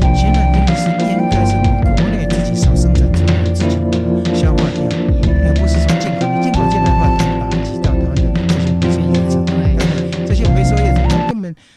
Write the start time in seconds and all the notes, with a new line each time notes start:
Already playing: F3 D5
0.00 C2 F3 A#3 G5, kick, closed hi-hat
0.05 D4
0.34 closed hi-hat
0.54 snare
0.67 F5, snare, closed hi-hat
0.86 snare
0.99 F3 A#3 E4, closed hi-hat
1.19 G5
1.30 G1 F3 A#3, closed hi-hat
1.36 F4
1.50 closed hi-hat
1.64 kick, closed hi-hat
1.82 F5, kick
1.97 D5, snare, closed hi-hat
2.30 snare, closed hi-hat
2.61 C2 F3 A#3, kick, closed hi-hat
2.67 D4
2.95 kick, closed hi-hat
3.13 F2, snare
3.28 snare, closed hi-hat
3.46 closed hi-hat
3.60 F3 A#3 E4, snare, closed hi-hat
3.92 F3 A#3 F4, closed hi-hat
4.25 F3 A#3 D4, snare, closed hi-hat
4.41 F3 A#3, kick
4.47 D4
4.58 snare, open hi-hat
4.76 closed hi-hat
4.91 snare, closed hi-hat
5.08 kick
5.21 D2 F3 C4, kick, closed hi-hat
5.26 E4 D5
5.56 E5, closed hi-hat
5.75 snare
5.89 F5, snare, closed hi-hat, shaker
6.07 snare
6.21 F3 C4 F4 G5, closed hi-hat
6.52 A1 F3 C4 A5, closed hi-hat
6.58 G4
6.71 closed hi-hat
6.86 kick, closed hi-hat
7.04 kick
7.19 snare, closed hi-hat, shaker
7.51 snare, closed hi-hat
7.82 D2 F3 C4, kick, closed hi-hat
7.88 E4
8.16 kick, closed hi-hat
8.35 F2, snare
8.49 snare, closed hi-hat, shaker
8.67 closed hi-hat
8.81 F3 C4 F4, snare, closed hi-hat
9.13 F3 C4, closed hi-hat
9.19 G4
9.47 snare, closed hi-hat
9.65 kick
9.80 snare, open hi-hat, shaker
9.98 closed hi-hat
10.13 snare, closed hi-hat
10.30 kick
10.44 C2 F3 A#3 F4 D5 F5, kick, closed hi-hat
10.50 D4
10.77 closed hi-hat
10.96 snare
11.05 A#5
11.10 A5, snare, closed hi-hat, shaker